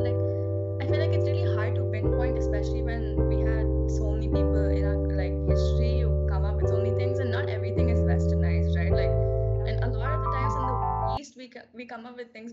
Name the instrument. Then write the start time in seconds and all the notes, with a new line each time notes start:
tine electric piano
Already playing: G2 E4 G4 B4 D5
0.89 G2 F4 G4 A#4 D5
0.97 B4
2.03 C2 C3 D#4 G4 A4 B4
2.12 C5
3.17 C2 C3 D#4 G4 A4 C5
4.32 D2 D3 D4 G4 B4 D5
5.48 D2 D3 F#4 A4 C5 D5
6.62 G2 F#4 G4 B4 D5
7.76 E2 E3 E4 G#4 C5 D5
8.90 A1 A2 G4 A4 C5 E5
10.06 C6 E6
10.26 B5 D6
10.44 A5 C6
10.63 G5 B5
10.82 F#5 A5
11.02 E5 G5